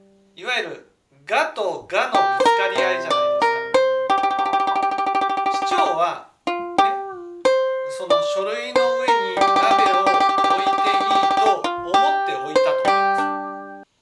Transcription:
pipa
Already playing: G3
2.14 G4
2.40 C5
2.45 A#4
2.75 C3 C5
3.10 D5
3.42 A#4
3.74 C5
4.10 G4
4.18 G4
4.23 G4
4.31 G4
4.39 G4
4.46 G4
4.53 G4
4.60 G4
4.67 G4
4.75 G4
4.83 G4
4.91 G4
4.98 G4
5.06 G4
5.15 G4
5.21 G4
5.29 G4
5.37 G4
5.46 G4
5.54 G4
5.62 G4
5.71 G4
5.78 G4
5.86 G4
6.47 F4
6.78 G4
7.17 F4
7.45 C5
8.10 D5
8.76 C5
9.08 A#4
9.37 G3
9.41 G4
9.48 G4
9.56 G4
9.63 G4
9.71 G4
9.79 G4
9.86 G4
9.93 G4
10.06 G4
10.14 G4
10.20 G4
10.29 G4
10.38 G4
10.44 G4
10.50 G4
10.58 G4
10.67 G4
10.73 G4
10.78 G4
10.86 G4
10.94 G4
11.01 G4
11.11 G4
11.15 G4
11.23 G4
11.31 G4
11.37 G4
11.46 G4
11.64 F4
11.94 G4
12.56 C5
12.85 G3 G4
13.18 D4

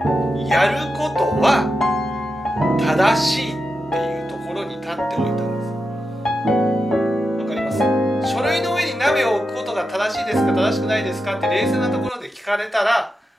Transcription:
grand piano
0.01 D#2 C#3 A3 G#5
0.05 F#4 C#5 F#5 A5
0.51 C#5 G#5
1.15 C5 F#5 A5
1.31 D2 C3 G#3
1.37 F#4
1.81 F#5 G#5 C6
2.45 G#5
2.56 C#2 C#3 A#5
2.61 E3 F#3 D#5 E5 B5
2.65 D#3 B3
3.06 D#5 E5 A#5
3.92 B4 E5 G#5
4.98 C#5 F5 A#5
5.17 A#2 F3 G#3 C#4
6.25 G#5
6.45 A2 E3 G3 A3 B3 B4 C#5 F#5
6.49 C#4
6.91 E4 G4 C#5
7.56 E5
7.71 G#2 G3
7.78 A#3 C4 C5 D#5 G#5
8.24 G5
8.42 A#4 C5 F5
9.06 G4 C5 D#5
10.15 F5
10.32 G#2 G3 A#3 C4 A#4 C5
10.37 G5
11.43 C5 D#5 G#5
11.61 G#2 F#3 A#3 C4

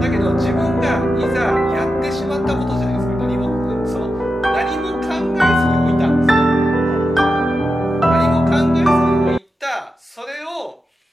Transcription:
grand piano
Already playing: A1 E2
0.13 G3
0.35 C4
0.56 E4
0.77 B4
1.01 G4
1.23 C5
1.47 G4 G5 C6
1.53 E6 B6
1.72 E4
1.95 C4
2.20 G3
2.44 B1
2.69 B2
2.95 G3
3.21 B3
3.46 D#4
3.70 A4
3.95 G4
4.20 B4
4.44 G4 G5 C#6 G6
4.70 D#4
4.94 B3
5.19 G3
5.40 E2 F#5 C6 F#6
5.64 B2
5.86 G3
6.08 D4
6.29 A4 A5 E6 A6
6.52 G4
6.73 B4
6.96 A4
7.17 D4 G5 D6 G6
7.39 B3
7.60 B2
7.81 G3
8.02 E2 E5 B5 E6
8.22 B2
8.45 G3
8.66 E4
8.86 F#4 D5 A5 D6
9.06 G4
9.27 C5

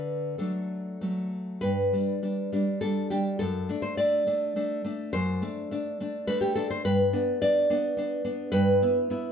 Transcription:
nylon-string guitar
Already playing: D3 D4 B4
0.38 F#3 A3 D4 A4
1.01 F#3 A3
1.61 G2 B4
1.93 G3 D4
2.23 G3 D4
2.52 G3 D4
2.81 G3 D4 A4
3.10 G3 D4 G4
3.39 F#2 A4
3.69 A3 D4
3.82 C5
3.97 A3 D4 D5
4.27 A3 D4
4.56 A3 D4
4.84 A3 D4
5.13 F#2 C5
5.42 A3 D4
5.71 A3 D4
6.00 A3 D4
6.27 A3 D4 B4
6.41 G4
6.55 A3 D4 A4
6.70 C5
6.85 G2 B4
7.13 B3 D4
7.41 B3 D4 D5
7.70 B3 D4
7.97 B3 D4
8.25 B3 D4
8.52 G2 B4
8.82 B3 E4
9.10 B3 E4

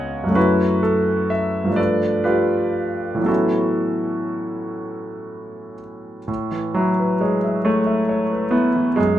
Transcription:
grand piano
Already playing: C#2 G#3 B3 C#4 D#4 C#5 D#5 F#5 G#5
0.24 F#2 F#3
0.28 A3 C#4
0.35 E4 F#4 B4
0.83 A4
1.30 E5
1.64 G2 F3
1.70 A3 D4
1.76 A4 B4 D5
2.24 F4 G4 B4
3.15 A2 E3
3.20 F#3 B3
3.25 C#4 E4 F#4 A4
6.28 A2
6.51 E3
6.74 F#3 E4
7.00 B4
7.20 G#3 C#5
7.44 E5
7.65 A3 C#5
7.86 E5
8.09 C#5
8.32 B4
8.51 B3 E4
8.75 E3
8.96 F#2 G#3

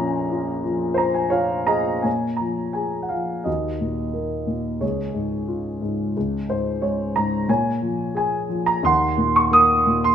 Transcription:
grand piano
Already playing: A#1 A#2 F3 C#5 A#5
0.00 C#4
0.32 F4
0.64 F3
0.94 C5 A#5
1.14 G#5
1.30 F4 C#5 F5
1.67 G#4 D#5 A#5
2.02 A#2 C#5 G#5
2.37 F3 A#5
2.73 G#4 G#5
3.02 F#5
3.09 F3 F5
3.44 D#2 F#4 D#5
3.81 A#2
4.13 A#3
4.47 A#2
4.80 C#2 G#4 C#5
5.14 G#2
5.48 F4
5.82 G#2
6.17 C#2
6.49 G#2 C5
6.82 G#3 C#5
7.16 G#2 A#5
7.49 A#2 C#5 G#5
7.82 F3
8.15 G#4 G#5
8.49 F3
8.66 A#5
8.83 D#2 F#5 C6
9.18 A#2
9.36 C#6
9.51 A#3 D#6
9.86 A#2
10.04 C6

